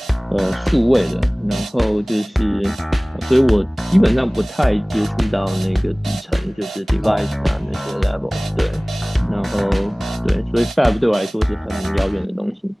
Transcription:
0.09 A#1, kick, closed hi-hat
0.38 A#1, open hi-hat
0.52 A#1, closed hi-hat
0.66 kick, snare, closed hi-hat
0.94 A#1, open hi-hat
1.09 closed hi-hat
1.23 kick, closed hi-hat
1.51 open hi-hat
1.66 closed hi-hat
1.80 kick, snare, closed hi-hat
2.08 open hi-hat
2.23 closed hi-hat
2.36 D#2, kick, closed hi-hat
2.64 D#2, open hi-hat
2.78 D#2, closed hi-hat
2.93 kick, snare, closed hi-hat
3.21 D#2, open hi-hat
3.36 closed hi-hat
3.49 kick, closed hi-hat
3.77 A#1, open hi-hat
3.92 closed hi-hat
4.06 kick, snare, closed hi-hat
4.35 open hi-hat
4.47 open hi-hat
4.62 G#1, kick, closed hi-hat
4.90 G#1, open hi-hat
5.04 G#1, closed hi-hat
5.19 kick, snare, closed hi-hat
5.47 G#1, open hi-hat
5.62 closed hi-hat
5.76 kick, closed hi-hat
6.05 open hi-hat
6.18 closed hi-hat
6.33 kick, snare, closed hi-hat
6.61 open hi-hat
6.75 closed hi-hat
6.88 C#2, kick, closed hi-hat
7.04 closed hi-hat
7.17 C#2, open hi-hat
7.31 C#2, closed hi-hat
7.45 kick, snare, closed hi-hat
7.74 C#2, open hi-hat
7.89 closed hi-hat
8.03 kick, closed hi-hat
8.31 G#1, open hi-hat
8.46 closed hi-hat
8.59 kick, snare, closed hi-hat
8.73 G#1, closed hi-hat
8.88 open hi-hat
9.01 G#1, open hi-hat
9.15 A#1, kick, closed hi-hat
9.43 A#1, open hi-hat
9.58 A#1, closed hi-hat
9.72 kick, snare, closed hi-hat
10.00 A#1, open hi-hat
10.14 closed hi-hat
10.29 kick, closed hi-hat
10.56 open hi-hat
10.71 closed hi-hat
10.85 kick, snare, closed hi-hat
11.13 open hi-hat
11.28 closed hi-hat
11.41 D#2, kick, closed hi-hat
11.70 D#2, open hi-hat
11.84 D#2, closed hi-hat
11.97 kick, snare, closed hi-hat

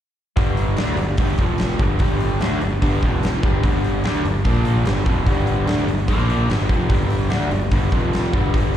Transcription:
0.36 G1 G2 D3 G3, kick, open hi-hat
0.57 open hi-hat
0.77 D2 D3 A3 D4, snare, open hi-hat
0.97 G1 G2 D3, open hi-hat
1.17 G1 G2 D3 G3, kick, open hi-hat
1.38 F1 F2 C3 F3, kick, open hi-hat
1.58 snare, open hi-hat
1.79 G1 G2 D3 G3, kick, open hi-hat
1.99 G1 G2 D3 G3, kick, open hi-hat
2.20 open hi-hat
2.41 D2 D3 A3 D4, snare, open hi-hat
2.61 G1 G2 D3, open hi-hat
2.82 G1 G2 D3 G3, kick, open hi-hat
3.02 F1 F2 C3 F3, kick, open hi-hat
3.23 snare, open hi-hat
3.43 G1 G2 D3 G3, kick, open hi-hat
3.63 G1 G2 D3 G3, kick, open hi-hat
3.84 open hi-hat
4.04 D2 D3 A3 D4, snare, open hi-hat
4.24 G1 G2 D3, open hi-hat
4.45 A#1 A#2 F3 A#3, kick, open hi-hat
4.65 open hi-hat
4.84 G1 G2 D3 G3, snare, open hi-hat
5.06 F1 F2 C3 F3, kick, open hi-hat
5.26 G1 G2 D3 G3, kick, open hi-hat
5.47 open hi-hat
5.66 D2 D3 A3 D4, snare, open hi-hat
5.86 G1 G2 D3, open hi-hat
6.08 A#1 A#2 F3 A#3, kick, open hi-hat
6.30 open hi-hat
6.48 G1 G2 D3 G3, snare, open hi-hat
6.69 F1 F2 C3 F3, kick, open hi-hat
6.89 G1 G2 D3 G3, kick, open hi-hat
7.10 open hi-hat
7.29 D2 D3 A3 D4, snare, open hi-hat
7.51 G1 G2 D3, open hi-hat
7.71 G1 G2 D3 G3, kick, open hi-hat
7.92 F1 F2 C3 F3, kick, open hi-hat
8.13 snare, open hi-hat
8.33 G1 G2 D3 G3, kick, open hi-hat
8.53 G1 G2 D3 G3, kick, open hi-hat

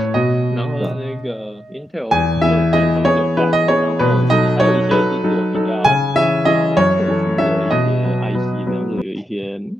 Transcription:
Already playing: A2 C#4 F#4 A4 B4 C#5
0.14 B2 B3 F#4 D#5
2.11 E2 G#5
2.42 E3 B3 G#4 E5
2.73 E3 B3 G#4 D#5
3.04 E3 B3 G#4 C#5
3.37 E3 B3 G#4 B4
3.53 D#5
3.68 E3 B3 G#4 C#5
3.99 B2 B4
4.30 F#3 D#4 A4 D#5
4.60 F#3 D#4 A4 C#5
4.91 F#3 D#4 A4 B4
5.24 F#3 D#4 A4
5.55 F#3 D#4 A4
5.84 C#3 G#5
6.16 E3 C#4 G#4 E5
6.45 E3 C#4 G#4 D#5
6.77 F#2 C#5
7.08 E3 C#4 A4
7.38 E3 C#4 A4 E5
7.71 B2 D#5
8.04 F#3 B3 B4
8.35 F#3 B3 B4
8.66 F#3 B3 B4
8.97 F#3 B3 B4

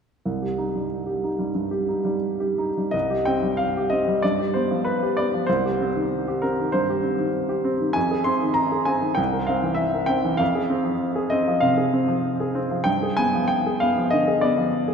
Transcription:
0.26 C2
0.42 G4
0.58 D#4
0.76 G3
1.07 G4
1.24 D#4
1.39 G3
1.55 G2
1.71 G4
1.88 D#4
2.05 G3
2.40 G4
2.58 D#4
2.77 G3
2.91 C2 D#5
3.10 G4
3.25 C4 G5
3.43 G3
3.57 F5
3.77 G4
3.90 C4 D#5
4.08 G3
4.22 G2 D5
4.39 G4
4.54 B3 C5
4.71 F3
4.85 B4
5.03 G4
5.17 B3 D5
5.34 F3
5.47 C2 C5
5.65 G4
5.81 C4
5.96 D#3
6.28 G4
6.42 C4 A#4
6.60 D#3
6.72 G2 C5
6.90 G4
7.03 C4
7.18 D#3
7.49 G4
7.64 C4
7.81 D#3
7.93 F2 G#5
8.11 G#4
8.24 C4 C6
8.43 D#3
8.54 A#5
8.72 G#4
8.85 C4 G#5
9.01 D#3
9.15 C2 G5
9.32 A#4
9.47 C4 F5
9.63 E3
9.75 E5
9.93 A#4
10.06 C4 G5
10.25 E3
10.37 F2 F5
10.55 G#4
10.70 C4
10.84 F3
11.16 G#4
11.30 C4 D#5
11.48 F3
11.60 C3 F5
11.77 G#4
11.93 C4
12.08 F3
12.40 G#4
12.55 C4
12.71 F3
12.84 G2 G5
13.03 G#4
13.17 B3 G#5
13.35 F3
13.48 G5
13.66 G#4
13.80 B3 F5
13.97 F3
14.11 D3 D#5
14.28 G#4
14.41 B3 D5
14.58 F3
14.88 G#4

